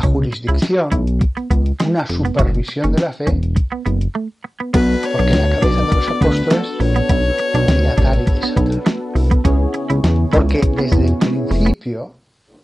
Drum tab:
CC |----------------|----------------|x---------------|----------------|
HH |x-xxx-xxxxxxx-xx|xxxxxxxxx-xx----|x-xxx-xxxxxxx-ox|x-xxx-xxxxxxx-ox|
SD |----o-------o---|----o-----------|----o-------o---|----o-------o---|
BD |o-----o-o-o-----|o-----o-o-------|o-----o-o-o-----|o-----o-o-o----o|

CC |----------------|
HH |x-xxx-xxxxxxx-ox|
SD |----o-------o---|
BD |o-----o-o-o-----|